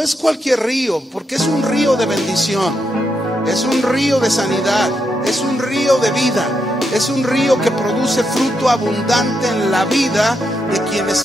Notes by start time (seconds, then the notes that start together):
1.38 A2 E3 A3 B3 C#4 E4 G#4 B4 C#5 G#5
1.70 A3 E4 B4 C#5 F#5
1.98 A3 E4 B4 C#5 G#5
2.17 snare
2.28 A3 E4 B4 C#5 G#5
2.34 E3 A3 B3 C#4
2.38 G#4
2.66 A3 E4 B4 C#5 G#5
2.92 E3 A3 B3 C#4 E4 B4 C#5 G#5
2.96 G#4
3.24 A3 E4 B4 C#5 F#5
3.52 A3 E4 B4 C#5 G#5
3.72 snare
3.82 A3 E4 B4 C#5 G#5
3.89 E3 A3 B3 C#4
3.93 G#4
4.21 A3 E4 B4 C#5 G#5
4.47 B2 D3 A3 B3 C#4 F#4 C#5 D5 A5
4.79 B3 F#4 C#5 D5 G#5
5.07 B3 F#4 C#5 D5 A5
5.27 snare
5.37 B3 F#4 C#5 D5 A5
5.44 D3 A3 B3 C#4 F#4
5.76 B3 F#4 C#5 D5 A5
6.02 D3 A3 B3 C#4 F#4 C#5 D5 A5
6.06 F#4
6.34 B3 F#4 C#5 D5 G#5
6.62 B3 F#4 C#5 D5 A5
6.82 snare
6.92 B3 F#4 C#5 D5 A5
7.31 B3 F#4 C#5 D5 A5
7.38 D3 A3 B3 C#4 F#4
7.57 A2 E3 A3 B3 C#4 E4 G#4 B4 C#5 G#5
7.61 G#4
7.89 A3 E4 B4 C#5 F#5
8.17 A3 E4 B4 C#5 G#5
8.36 snare
8.47 A3 E4 B4 C#5 G#5
8.54 E3 A3 B3 C#4
8.58 G#4
8.86 A3 E4 B4 C#5 G#5
9.12 E3 A3 B3 C#4 E4 B4 C#5 G#5
9.16 G#4
9.44 A3 E4 B4 C#5 F#5
9.72 A3 E4 B4 C#5 G#5
9.91 snare
10.02 A3 E4 B4 C#5 G#5
10.09 E3 A3 B3 C#4 G#4
10.41 A3 E4 B4 C#5 G#5
10.67 D2 E3 A3 C#4 D4 E4 F#4 A4 C#5 E5 F#5
10.99 D4 A4 C#5 E5 F#5